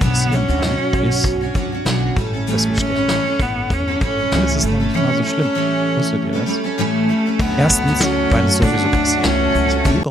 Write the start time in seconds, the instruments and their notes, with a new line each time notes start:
0.01 upright bass B1, steel-string acoustic guitar B2 F#3 C#4 D4 F#4, cello B3, kick, shaker
0.31 steel-string acoustic guitar F#3 C#4 D4 F#4, cello C#4, shaker
0.48 upright bass D2, steel-string acoustic guitar C#4 D4 F#4, shaker
0.62 steel-string acoustic guitar B2 F#3 C#4 F#4, snare, shaker
0.93 upright bass B1, kick, shaker
1.24 kick, shaker
1.41 steel-string acoustic guitar C#4 D4 F#4
1.55 upright bass C#2, steel-string acoustic guitar F#3 C#4 D4 F#4, kick, shaker
1.72 steel-string acoustic guitar C#4 D4 F#4
1.85 upright bass B1, steel-string acoustic guitar B2 F#3 C#4 D4 F#4, snare, shaker
2.16 upright bass A1, steel-string acoustic guitar G3 A3 C#4 A4, kick, shaker
2.33 steel-string acoustic guitar G3 A3 C#4 A4
2.47 steel-string acoustic guitar A2 E3 G3 A3 C#4 A4, cello A3, shaker
2.78 steel-string acoustic guitar G3 A3 C#4 A4, cello C#4, kick, shaker
2.95 steel-string acoustic guitar G3 A3 C#4 A4, snare
3.08 steel-string acoustic guitar A2 E3 G3 A3 C#4 A4, snare, shaker
3.26 steel-string acoustic guitar G3 A3 C#4 A4
3.40 upright bass A1, cello B3, kick, shaker
3.70 upright bass E2, cello C#4, kick, shaker
3.88 steel-string acoustic guitar G3 A3 C#4 A4
4.01 upright bass A1, steel-string acoustic guitar G3 A3 C#4 A4, cello C#4, kick, shaker
4.18 steel-string acoustic guitar G3 A3 C#4 A4
4.32 upright bass C#2, steel-string acoustic guitar A2 E3 G3 A3 C#4 A4, snare, shaker
4.63 upright bass G1, steel-string acoustic guitar G3 A3 C#4 A4, cello A3, shaker
4.80 steel-string acoustic guitar G3 A3 C#4 A4
4.94 steel-string acoustic guitar A2 E3 G3 A3 C#4 A4, cello C#4
5.25 steel-string acoustic guitar G3 A3 C#4 A4, cello C#4
5.41 steel-string acoustic guitar G3 A3 C#4 A4
5.55 steel-string acoustic guitar A2 E3 G3 A3 C#4 A4
6.33 steel-string acoustic guitar G3 A3 C#4 A4
6.46 steel-string acoustic guitar G3 A3 C#4 A4
6.64 steel-string acoustic guitar G3 A3 C#4 A4
6.78 steel-string acoustic guitar A2 E3 G3 A3 C#4 A4, cello A3
7.09 steel-string acoustic guitar G3 A3 C#4 A4
7.26 steel-string acoustic guitar G3 A3 C#4 A4
7.39 upright bass D2, steel-string acoustic guitar D3 F#3 A3 C#4 F#4, cello B3, string section F#4 C#5 F#5 A5, kick, crash
7.70 steel-string acoustic guitar F#3 A3 C#4 F#4, kick, shaker
7.87 snare, shaker
8.00 steel-string acoustic guitar D3 F#3 A3 C#4 F#4, cello C#4, snare, shaker
8.31 upright bass F#2, steel-string acoustic guitar F#3 A3 C#4 F#4, kick, shaker
8.48 steel-string acoustic guitar A3 C#4 F#4, shaker
8.62 upright bass D3, steel-string acoustic guitar F#3 A3 C#4 F#4, cello D4, kick, shaker
8.79 steel-string acoustic guitar A3 C#4 F#4
8.93 upright bass D2, steel-string acoustic guitar F#3 A3 F#4, kick, shaker
9.23 upright bass C#2, steel-string acoustic guitar F#3 A3 C#4 F#4, cello C#4, snare, shaker
9.55 upright bass C#2, shaker
9.71 steel-string acoustic guitar A3 C#4 F#4
9.85 upright bass D2, steel-string acoustic guitar D3 E3 A3 C#4 G4, cello A3, string section G4 E5, kick, shaker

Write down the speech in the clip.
passieren kann, ist, dass wir sterben. Und es ist noch nicht mal so schlimm. Wusstet ihr das? Erstens, weil es sowieso passieren wird. Ich gebe